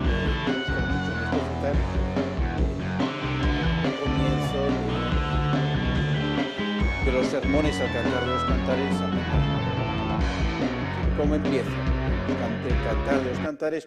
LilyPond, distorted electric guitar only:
\new Staff \with { instrumentName = "Distorted electric guitar" } { \clef bass \time 4/4 \key fis \minor \tempo 4 = 142 fis,8 a,8 r8 fis,4 e,4. | fis,4. e,8 fis,8 fis,8 r8 bis,8 | d8 e8 r8 d4 b,4. | d4. b,8 d8 d8 r8 gis8 |
fis,8 a,8 r8 fis,4 e,4. | fis,4. e,8 cis8 fis,8 a,4 | fis,8 a,8 b,8 fis,8 fis,8 fis,8 fis,8 bis,8~ | bis,8 fis,4 fis,8 cis4 fis,8 fis,8 | }